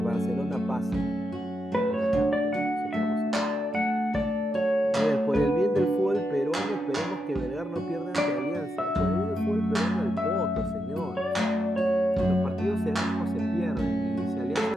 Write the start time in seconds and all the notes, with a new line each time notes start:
Already playing: F#2 A3 C#4 F#4 A4
0.13 C#4
0.52 A3
0.92 C#4, kick
1.32 F#4
1.72 A3 B4
1.94 C#5
2.13 D3, kick
2.33 D5
2.53 D3 F#4 F#5
2.93 A3 E5
3.33 A4 D5, clap
3.74 A3 F#5
4.14 A4 D5, kick
4.54 F#4 C#5
4.95 A3, clap
5.34 D3 B4, kick
5.76 D3 F#4
6.15 D4
6.55 C#4, clap
6.95 D4, clap
7.36 kick
7.76 F#4
8.15 D4 D5, clap
8.38 D5
8.55 F#4
8.78 E5
8.95 F#2 F#4, kick
9.36 A3
9.76 C#4, clap
10.17 A3 E5
10.56 kick
10.96 F#4
11.17 D5
11.36 A3, clap
11.76 F#4 C#5
12.16 F#2 F#4, kick
12.58 A3
12.96 C#4, clap
13.39 A3
13.77 C#4, kick
14.17 F#4
14.56 A3 A4, clap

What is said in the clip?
Barcelona pasa en la Champions. Así que vamos a ver. A ver, por el bien del fútbol peruano, esperemos que Belgar no pierda ante Alianza. Por el bien del fútbol peruano al poto, señor. Los partidos se ganan o se pierden. Y si Alianza